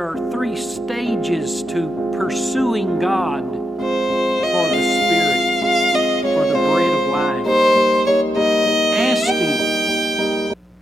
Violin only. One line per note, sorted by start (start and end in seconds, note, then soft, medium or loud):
3.82 4.45 C5 medium
4.43 4.75 D#5 medium
4.73 5.63 F5 medium
5.64 5.96 F5 medium
5.95 6.24 D#5 medium
6.25 6.56 C#5 medium
6.55 7.23 C5 medium
7.47 8.03 C5 medium
8.06 8.20 C#5 medium
8.37 9.30 D#5 medium
9.28 10.54 G5 medium